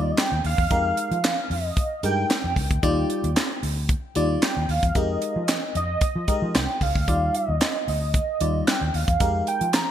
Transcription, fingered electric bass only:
0.00 0.11 D#2 medium
0.32 0.41 D#2 medium
0.44 0.55 D#2 medium
0.58 0.68 E2 medium
0.71 0.91 F2 loud
1.11 1.31 F3 medium
1.50 1.70 F2 medium
2.03 2.23 G2 medium
2.44 2.53 F2 medium
2.56 2.67 C#2 medium
2.71 2.80 D2 medium
2.83 3.03 D#2 medium
3.24 3.33 D#2 loud
3.63 3.93 D2 medium
4.16 4.36 D#2 loud
4.57 4.66 D#2 medium
4.69 4.79 D#2 loud
4.83 4.92 E2 medium
4.95 5.15 F2 loud
5.36 5.56 F3 loud
5.75 5.95 F2 medium
6.16 6.25 F3 medium
6.42 6.52 F3 loud
6.55 6.65 C2 medium
6.81 6.92 C#2 medium
6.95 7.05 D2 medium
7.08 7.28 D#2 loud
7.49 7.58 D#2 loud
7.88 8.18 D2 medium
8.41 8.61 D#2 medium
8.81 8.91 D#2 medium
8.94 9.04 D#2 medium
9.08 9.17 E2 medium
9.20 9.40 F2 medium
9.61 9.81 F3 medium

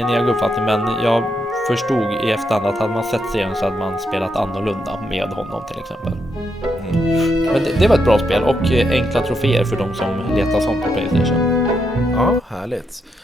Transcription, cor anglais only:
0.00 0.92 G#4 medium
0.96 2.61 C#5 medium
2.64 3.51 A#4 soft
3.50 4.35 G#4 soft
4.35 5.04 C#5 soft
5.21 5.51 D#5 soft
5.50 5.80 C#5 soft
5.79 6.07 C5 soft

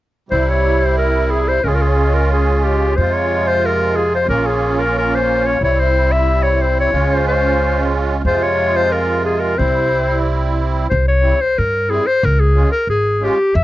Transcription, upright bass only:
0.32 1.61 C2 medium
1.64 2.93 C#2 medium
2.98 4.26 F2 medium
4.29 5.58 A#1 medium
5.61 6.91 C2 medium
6.93 8.23 C#2 medium
8.25 9.55 F2 medium
9.59 10.88 C2 medium
10.92 11.31 C2 medium
11.58 11.97 G2 medium
12.23 12.62 C#2 loud
12.87 13.27 G#1 medium
13.55 13.63 F2 loud

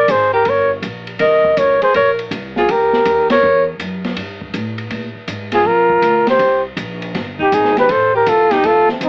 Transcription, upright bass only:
0.08 0.44 G#1 medium
0.46 0.82 G1 medium
0.82 1.19 A#1 medium
1.20 1.56 C2 medium
1.57 1.80 C#2 medium
1.83 muted upright bass stroke soft
1.95 2.30 A#1 medium
2.31 2.67 C2 medium
2.69 3.05 C#2 medium
3.06 3.42 D#2 medium
3.43 3.79 E2 medium
3.80 4.16 F#2 medium
4.16 4.53 G2 medium
4.54 4.90 A2 medium
4.90 5.14 A#2 medium
5.15 muted upright bass stroke soft
5.28 5.64 G#2 medium
5.65 6.01 F2 medium
6.02 6.39 D2 medium
6.39 6.76 C2 medium
6.76 7.13 A#1 medium
7.15 7.51 G1 medium
7.52 7.88 G#1 medium
7.89 8.25 A1 medium
8.27 8.63 C2 medium
8.64 9.00 D#2 medium
9.01 9.09 F2 medium

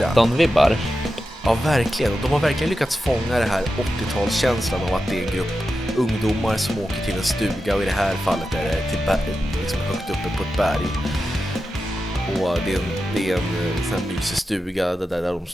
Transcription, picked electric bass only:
0.04 0.23 E1 medium
0.24 muted picked electric bass stroke soft
0.45 0.63 G1 loud
0.65 0.84 E1 medium
0.84 1.03 D2 medium
1.45 1.64 E1 loud
1.65 1.84 E1 medium
1.87 muted picked electric bass stroke soft
2.06 2.24 G1 loud
2.26 2.45 E1 medium
2.46 2.65 D2 loud
3.06 3.25 E1 medium
3.27 3.45 E1 medium
3.47 muted picked electric bass stroke soft
3.67 3.86 G1 loud
3.87 4.06 E1 medium
4.08 4.26 D2 medium
4.28 4.46 A1 medium
4.48 4.66 E2 loud
4.68 4.86 E1 medium
4.88 5.07 G1 medium
5.09 muted picked electric bass stroke soft
5.29 5.66 A1 medium
5.69 5.88 B1 medium
6.09 6.28 A1 medium
6.30 6.48 E1 medium
6.49 6.68 G1 medium
6.70 muted picked electric bass stroke soft
6.90 7.28 A1 medium
7.31 7.50 B1 medium
7.71 7.90 A1 medium
7.91 8.10 E1 medium
8.11 8.30 G1 medium
8.31 muted picked electric bass stroke soft
8.52 8.71 A1 loud
8.72 9.49 D2 medium
9.54 9.72 E1 medium
9.74 9.92 G1 medium
9.93 muted picked electric bass stroke soft
10.14 10.33 A1 medium
10.34 11.11 D2 medium
11.15 11.34 E1 medium
11.35 11.54 G1 medium
11.56 muted picked electric bass stroke soft
11.76 12.13 A1 loud
12.15 12.34 B1 medium
12.56 12.75 A1 medium
12.76 12.95 E1 medium
12.96 13.15 G1 loud
13.17 muted picked electric bass stroke soft
13.37 13.74 A1 loud
13.78 13.96 B1 medium
14.18 14.36 A1 loud

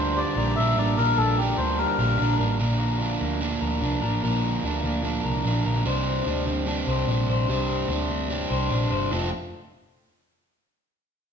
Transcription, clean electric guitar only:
0.00 0.96 A#2 medium
0.00 0.57 D4 medium
0.00 0.37 A#4 medium
0.17 1.77 G3 medium
0.37 0.77 A#4 medium
0.58 1.17 D4 medium
0.78 0.97 A#4 medium
0.97 2.58 A#2 medium
0.97 1.37 A#4 medium
1.18 1.58 D4 medium
1.38 1.98 A#4 medium
1.58 2.19 D4 medium
1.78 2.64 G3 medium
1.98 2.39 A#4 medium
2.20 3.00 D4 medium
2.39 2.59 A#4 medium
2.59 4.22 A#2 medium
2.59 3.60 A#4 medium
2.79 3.19 A#3 medium
3.00 3.41 D4 medium
3.20 4.41 A#3 medium
3.41 3.82 D4 medium
3.61 4.01 A#4 medium
3.82 4.63 D4 medium
4.02 4.22 A#4 medium
4.23 5.86 A#2 medium
4.23 5.23 A#4 medium
4.43 4.83 A#3 medium
4.63 5.04 D4 medium
4.84 5.90 A#3 medium
5.04 5.44 D4 medium
5.24 5.64 A#4 medium
5.44 6.09 D4 medium
5.66 5.86 A#4 medium
5.86 7.48 C3 medium
5.86 6.87 C5 medium
6.06 6.47 C4 medium
6.27 6.66 D4 medium
6.47 7.69 C4 medium
6.68 7.07 D4 medium
6.88 7.29 C5 medium
7.08 7.89 D4 medium
7.29 7.49 C5 medium
7.49 9.12 C3 medium
7.49 8.50 C5 medium
7.70 8.10 C4 medium
7.90 8.29 D4 medium
8.10 9.11 C4 medium
8.30 8.69 D4 medium
8.50 8.91 C5 medium
8.70 9.12 D4 medium
8.91 9.12 C5 medium
9.10 9.27 F3 medium
9.10 9.28 C4 medium
9.10 9.28 F4 medium
9.10 9.29 A4 medium

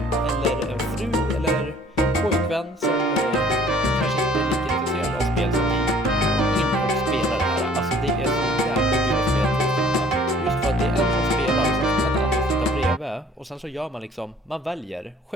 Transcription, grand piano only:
0.12 0.76 F3 medium
0.12 0.76 A#3 medium
0.12 0.77 D4 medium
0.12 0.28 D5 medium
0.12 0.28 F5 medium
0.12 0.28 A#5 medium
0.12 0.28 D6 loud
0.29 0.45 C5 medium
0.29 0.45 C6 loud
0.46 0.93 D5 medium
0.46 0.93 F5 medium
0.46 0.93 A#5 medium
0.46 0.93 D6 medium
0.80 1.02 F#3 medium
0.80 1.02 A#3 soft
0.80 1.02 C4 medium
1.13 1.45 A#4 medium
1.13 1.45 A#5 medium
1.47 1.58 A#4 loud
1.47 1.58 C5 loud
1.47 1.58 D#5 loud
1.98 2.09 A#4 loud
1.98 2.09 C5 loud
1.98 2.09 D#5 loud
2.15 2.26 C5 medium
2.15 2.26 D#5 loud
2.15 2.26 F5 loud
2.32 2.43 C5 loud
2.32 2.43 D#5 medium
2.32 2.43 F5 loud
2.84 3.11 D3 medium
2.84 3.12 D4 medium
2.84 3.12 D5 medium
3.17 3.31 A#3 medium
3.17 3.31 A#4 medium
3.17 3.31 A#5 medium
3.34 3.62 C3 medium
3.34 3.62 C4 medium
3.34 3.62 C5 medium
3.67 3.96 D#3 medium
3.67 3.95 D#4 medium
3.67 3.96 C5 medium
4.01 4.29 G3 medium
4.01 4.29 G4 medium
4.01 4.29 G5 medium
4.35 4.63 D#3 medium
4.35 4.63 D#4 medium
4.35 4.63 D#5 medium
4.69 4.97 C4 medium
4.69 4.97 C5 medium
4.69 4.97 C6 medium
5.03 5.31 F3 medium
5.03 5.31 F4 medium
5.03 5.32 F5 medium
5.37 5.51 F3 medium
5.37 5.51 F4 medium
5.37 5.51 F5 medium
5.53 5.81 D3 medium
5.53 5.82 D4 medium
5.53 5.82 D5 medium
5.87 6.01 A#3 medium
5.87 6.02 A#4 medium
5.87 6.02 A#5 medium
6.05 6.33 C3 loud
6.05 6.33 C4 medium
6.05 6.33 C5 loud
6.39 6.67 D#3 medium
6.39 6.67 D#4 medium
6.39 6.67 C5 medium
6.73 7.01 G3 medium
6.73 7.01 G4 medium
6.73 7.01 G5 medium
7.07 7.35 D#3 medium
7.07 7.35 D#4 medium
7.07 7.35 D#5 medium
7.41 7.69 C4 medium
7.41 7.69 C5 medium
7.41 7.69 C6 medium
7.76 8.03 F3 medium
7.76 8.03 F4 medium
7.76 8.03 F5 medium
8.08 8.22 F3 medium
8.08 8.22 F4 medium
8.08 8.22 F5 medium
8.26 8.53 D3 medium
8.26 8.53 D4 medium
8.26 8.54 D5 medium
8.59 8.73 A#3 medium
8.59 8.74 A#4 medium
8.59 8.74 A#5 medium
8.76 9.04 C3 medium
8.76 9.04 C4 medium
8.76 9.04 C5 loud
9.10 9.38 D#3 medium
9.10 9.38 D#4 medium
9.10 9.38 C5 medium
9.44 9.72 G3 medium
9.44 9.72 G4 medium
9.44 9.72 G5 medium
9.77 10.06 D#3 medium
9.77 10.05 D#4 medium
9.77 10.06 D#5 medium
10.11 10.40 C4 medium
10.11 10.39 C5 medium
10.11 10.40 C6 medium
10.46 10.74 F3 medium
10.46 10.74 F4 medium
10.46 10.74 F5 medium
10.81 10.94 F3 medium
10.81 10.94 F4 medium
10.81 10.95 F5 medium
10.98 11.25 D3 medium
10.98 11.25 D4 medium
10.98 11.25 D5 medium
11.32 11.46 A#3 medium
11.32 11.46 A#4 medium
11.32 11.46 A#5 medium
11.48 11.76 C3 medium
11.48 11.76 C4 medium
11.48 11.76 C5 loud
11.82 12.10 D#3 medium
11.82 12.10 D#4 medium
11.82 12.10 C5 medium
12.15 12.43 G3 medium
12.15 12.43 G4 medium
12.15 12.43 G5 medium
12.50 12.77 D#3 medium
12.50 12.78 D#4 medium
12.50 12.77 D#5 medium
12.83 12.97 C4 medium
12.83 12.97 C5 medium
12.83 12.97 C6 medium

